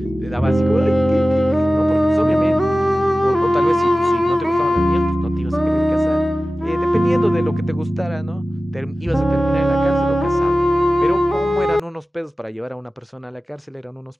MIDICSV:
0, 0, Header, 1, 3, 480
1, 0, Start_track
1, 0, Tempo, 1088929
1, 176, Time_signature, 4, 2, 24, 8
1, 5200, End_track
2, 0, Start_track
2, 0, Title_t, "Tenor saxophone"
2, 0, Program_c, 0, 66
2, 198, Note_on_c, 0, 60, 61
2, 672, Note_on_c, 0, 63, 73
2, 679, Note_off_c, 0, 60, 0
2, 1143, Note_on_c, 0, 67, 81
2, 1150, Note_off_c, 0, 63, 0
2, 1474, Note_on_c, 0, 65, 84
2, 1481, Note_off_c, 0, 67, 0
2, 1947, Note_off_c, 0, 65, 0
2, 1957, Note_on_c, 0, 65, 82
2, 2248, Note_off_c, 0, 65, 0
2, 2436, Note_on_c, 0, 63, 67
2, 2889, Note_off_c, 0, 63, 0
2, 2911, Note_on_c, 0, 65, 61
2, 3367, Note_off_c, 0, 65, 0
2, 4028, Note_on_c, 0, 61, 68
2, 4508, Note_on_c, 0, 65, 67
2, 4514, Note_off_c, 0, 61, 0
2, 4987, Note_on_c, 0, 68, 67
2, 4994, Note_off_c, 0, 65, 0
2, 5200, Note_off_c, 0, 68, 0
2, 5200, End_track
3, 0, Start_track
3, 0, Title_t, "Tine electric piano"
3, 0, Program_c, 1, 4
3, 0, Control_c, 1, 64, 127
3, 0, Note_on_c, 1, 36, 42
3, 0, Note_on_c, 1, 48, 41
3, 0, Note_on_c, 1, 52, 40
3, 0, Note_on_c, 1, 56, 40
3, 0, Note_on_c, 1, 58, 37
3, 0, Note_on_c, 1, 63, 44
3, 0, Note_on_c, 1, 66, 38
3, 0, Note_on_c, 1, 68, 33
3, 24, Note_on_c, 1, 64, 37
3, 114, Note_off_c, 1, 66, 0
3, 164, Note_on_c, 1, 41, 49
3, 167, Note_off_c, 1, 48, 0
3, 173, Note_on_c, 1, 48, 45
3, 176, Note_off_c, 1, 36, 0
3, 180, Note_off_c, 1, 52, 0
3, 181, Note_off_c, 1, 56, 0
3, 182, Control_c, 1, 64, 0
3, 184, Note_off_c, 1, 58, 0
3, 185, Note_off_c, 1, 68, 0
3, 187, Note_off_c, 1, 63, 0
3, 187, Note_on_c, 1, 56, 42
3, 196, Note_on_c, 1, 63, 41
3, 209, Note_on_c, 1, 67, 55
3, 265, Control_c, 1, 64, 127
3, 272, Note_off_c, 1, 64, 0
3, 979, Note_off_c, 1, 48, 0
3, 984, Note_on_c, 1, 48, 30
3, 989, Note_on_c, 1, 55, 27
3, 992, Note_on_c, 1, 60, 29
3, 1001, Note_on_c, 1, 65, 34
3, 2086, Note_off_c, 1, 41, 0
3, 2092, Note_off_c, 1, 48, 0
3, 2095, Note_off_c, 1, 55, 0
3, 2096, Note_off_c, 1, 60, 0
3, 2096, Note_on_c, 1, 39, 40
3, 2097, Note_off_c, 1, 56, 0
3, 2097, Note_off_c, 1, 65, 0
3, 2097, Control_c, 1, 64, 0
3, 2098, Note_on_c, 1, 51, 36
3, 2100, Note_on_c, 1, 54, 42
3, 2101, Note_off_c, 1, 63, 0
3, 2102, Note_on_c, 1, 65, 47
3, 2104, Note_on_c, 1, 61, 42
3, 2108, Note_off_c, 1, 67, 0
3, 2168, Control_c, 1, 64, 127
3, 3052, Note_off_c, 1, 39, 0
3, 3052, Note_off_c, 1, 51, 0
3, 3054, Note_off_c, 1, 54, 0
3, 3055, Note_off_c, 1, 65, 0
3, 3055, Control_c, 1, 64, 0
3, 3056, Note_off_c, 1, 61, 0
3, 3057, Note_on_c, 1, 51, 41
3, 3059, Note_on_c, 1, 44, 41
3, 3059, Note_on_c, 1, 58, 37
3, 3059, Note_on_c, 1, 60, 43
3, 3060, Note_on_c, 1, 54, 37
3, 3063, Note_on_c, 1, 65, 43
3, 3126, Control_c, 1, 64, 127
3, 3992, Note_on_c, 1, 37, 35
3, 4003, Note_on_c, 1, 49, 38
3, 4016, Note_off_c, 1, 44, 0
3, 4016, Note_off_c, 1, 51, 0
3, 4016, Note_off_c, 1, 58, 0
3, 4016, Note_off_c, 1, 60, 0
3, 4016, Control_c, 1, 64, 0
3, 4016, Note_on_c, 1, 53, 35
3, 4017, Note_off_c, 1, 54, 0
3, 4018, Note_off_c, 1, 65, 0
3, 4029, Note_on_c, 1, 72, 32
3, 4040, Note_on_c, 1, 63, 40
3, 4099, Control_c, 1, 64, 127
3, 5200, Note_off_c, 1, 37, 0
3, 5200, Note_off_c, 1, 49, 0
3, 5200, Note_off_c, 1, 53, 0
3, 5200, Note_off_c, 1, 63, 0
3, 5200, Note_off_c, 1, 72, 0
3, 5200, End_track
0, 0, End_of_file